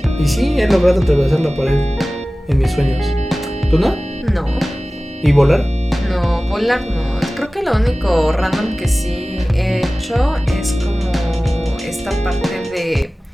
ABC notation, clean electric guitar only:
X:1
M:4/4
L:1/16
Q:"Swing 16ths" 1/4=92
K:Bbm
V:1 name="Clean electric guitar"
E2 F8 A2 B2 z2 | G2 A6- A z6 z | z16 | z16 |
E2 F8 A2 B2 z2 |]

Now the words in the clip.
Y sí, he logrado atravesar la pared en mis sueños. ¿Tú no? No, ¿Y volar? no, volar no. Creo que lo único random que sí he hecho es como esta parte de